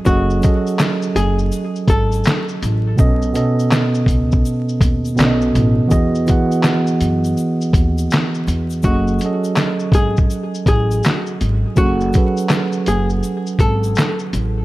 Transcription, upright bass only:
X:1
M:4/4
L:1/16
Q:"Swing 16ths" 1/4=82
K:F#dor
V:1 name="Upright bass" clef=bass
F,,,2 z4 F,,,2 z2 G,,,2 z2 A,,,2 | B,,,2 z4 C,,2 z2 D,,2 B,,,2 A,,, z | E,,2 z4 F,,2 z2 D,,2 z2 E,,2 | F,,,2 z4 G,,,2 z2 A,,,2 z2 G,,, z |
F,,,2 z4 F,,,2 z2 G,,,2 z2 A,,,2 |]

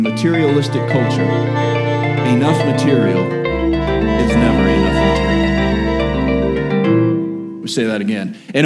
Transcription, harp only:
X:1
M:3/4
L:1/16
Q:1/4=106
K:Bblyd
V:1 name="Harp" clef=bass
z2 D, C,3 D,4- D, F,- | F,2 D, C,3 D,4- D, F, | z2 D, C, A,2 D,4 D, G,- | G,2 D, C, A,2 D,4 D, G, |
E,2 z8 z2 |]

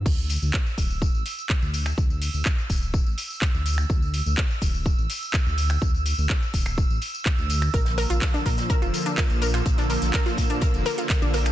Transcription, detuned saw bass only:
X:1
M:4/4
L:1/16
Q:1/4=125
K:Dm
V:1 name="Detuned saw bass" clef=bass
D,,3 D,, z2 D,,,3 A,,, z3 D,,3 | D,,3 D,, z2 D,,,3 A,,, z3 D,,3 | D,,3 D,, z2 D,,,3 A,,, z3 D,,3 | D,,3 D,, z2 D,,,3 A,,, z3 D,,3 |
B,,,3 B,,, z2 B,,3 F,,, z3 B,,,3 | B,,,3 B,,, z2 B,,3 F,,, z3 B,,,3 |]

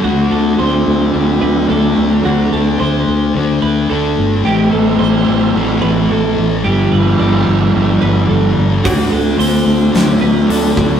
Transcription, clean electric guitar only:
X:1
M:4/4
L:1/8
Q:1/4=109
K:Dmix
V:1 name="Clean electric guitar"
F A c2 z B A2 | F A c2 z B A2 | G A c2 z B A2 | G B d2 z B A2 |
F A c2 z B A2 |]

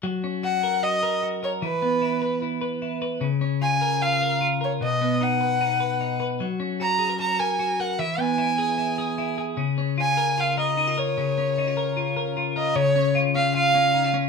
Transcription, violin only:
X:1
M:4/4
L:1/8
Q:1/4=151
K:F#
V:1 name="Violin"
z2 f2 d2 z c | B4 z4 | z2 g2 e2 z c | d2 f4- f z |
z2 a2 a g2 f | =e g6 z | z2 g2 e d2 c- | c6 z d |
c2 z e e3 z |]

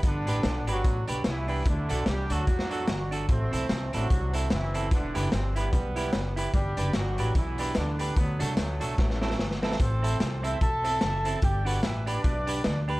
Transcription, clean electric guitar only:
X:1
M:4/4
L:1/8
Q:"Swing" 1/4=148
K:Ador
V:1 name="Clean electric guitar"
z [DGB] z [DGB] z [DGB] z [DGB] | z [DFA] z [DFA] z [DFA] z [DFA] | z [CEA] z [CEA] z [CEA] z [CEA] | z [EGB] z [EGB] z [EGB] z [EGB] |
z [DGB] z [DGB] z [DGB] z [DGB] | z [DFA] z [DFA] z [CEA] z [CEA] | z [CEA] z [CEA] z [CEA] z [CEA] | z [DGB] z [DGB] z [DGB] z [DGB] |]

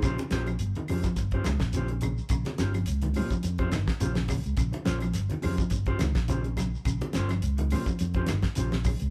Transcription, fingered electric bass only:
X:1
M:4/4
L:1/16
Q:"Swing 16ths" 1/4=105
K:Bbdor
V:1 name="Fingered electric bass" clef=bass
B,,, z B,,,2 G,,, z F,, z G,,,2 D,, B,,,4- B,,, | B,,, z G,,,2 D,,2 B,, z F,,2 G,,, z B,,,3 D,, | B,,, z B,,,2 G,,, z F,, z G,,,2 D,, B,,,4- B,,, | B,,, z G,,,2 D,,2 B,, z F,,2 G,,, z B,,,3 D,, |]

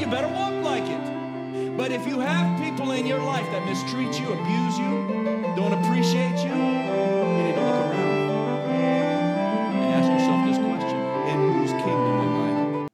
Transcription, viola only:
X:1
M:6/8
L:1/16
Q:3/8=56
K:Cmix
V:1 name="Viola"
E F G F E D E F G F E D | z12 | z12 | C2 G,2 A,2 =B,2 G,2 A, B, |
C2 D2 E2 C6 | [K:C] E3 G F E D6 |]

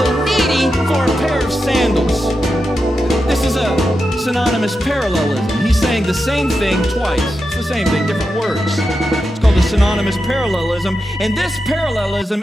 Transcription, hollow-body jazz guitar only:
X:1
M:4/4
L:1/8
Q:"Swing" 1/4=177
K:Ddor
V:1 name="Hollow-body jazz guitar"
[D,C^FB] z [D,CFB] z4 z | z3 [F,B,E] z2 [F,B,E] z | z4 z [D,C^FB]3 | z2 [A,D^F] z4 [A,EGc] |
z2 [A,EGc] z4 [A,D^F] | z6 [E,B,D^G]2 | [A,EGc] z6 [F,B,E] | [F,B,E] [F,B,E]6- [F,B,E]- |
[F,B,E]8 |]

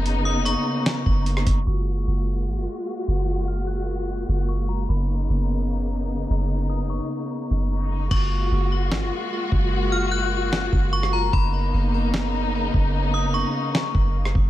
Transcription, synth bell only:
X:1
M:4/4
L:1/8
Q:1/4=149
K:F#
V:1 name="Synth bell"
z d' c'6 | z8 | z e' f'4 c' a | b2 z6 |
z d' c'6 | c'2 z6 | z e' f'4 c' a | b2 z6 |
z d' c'6 |]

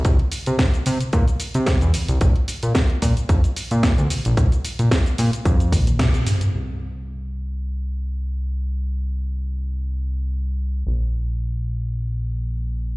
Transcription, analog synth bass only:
X:1
M:4/4
L:1/16
Q:"Swing 16ths" 1/4=111
K:Bblyd
V:1 name="Analog synth bass" clef=bass
C,, z2 C, z2 C, z B,, z2 C,2 E,, C,, C,, | B,,, z2 B,, z2 B,, z F,, z2 B,,2 D,, B,,, B,,, | B,,, z2 B,, z2 B,, z F,,2 B,,,3 z3 | C,,16- |
C,,16 | B,,,16 |]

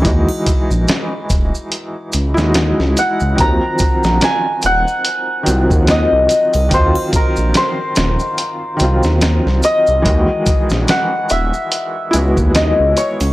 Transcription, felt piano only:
X:1
M:4/4
L:1/16
Q:"Swing 16ths" 1/4=72
K:Ebdor
V:1 name="Felt piano" clef=bass
[=E,^G,^D^F]8- [E,G,DF]2 z [G,D=EF]4- [G,DEF] | [E,F,G,C]8- [E,F,G,C]2 [E,F,G,C]6 | [E,G,CF]8- [E,G,CF]2 [E,G,CF]6 | [^D,=E,^G,^F]8- [D,E,G,F]2 [G,=B,=EF]6 |]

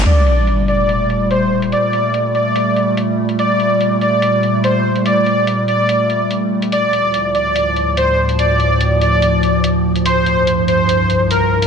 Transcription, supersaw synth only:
X:1
M:4/4
L:1/8
Q:1/4=144
K:Gm
V:1 name="Supersaw synth"
d3 d3 c z | d3 d3 z2 | d3 d3 c z | d3 d3 z2 |
d3 d3 c z | d3 d3 z2 | c3 c3 B z |]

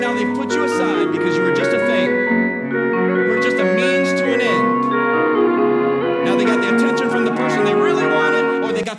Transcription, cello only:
X:1
M:5/4
L:1/16
Q:1/4=136
K:Abdor
V:1 name="Cello" clef=bass
A,,2 z A,,2 z G,,2 z A,,3 D,3 A,,3 A,, z | G,,3 D,3 G,3 B,,2 z G,2 z G,,3 B,,2 | D,,2 z D,,2 z C,2 z D,,3 F,,3 D,3 C, z | E,,3 B,,3 E,3 G,,2 z E,2 z E,,3 G,,2 |]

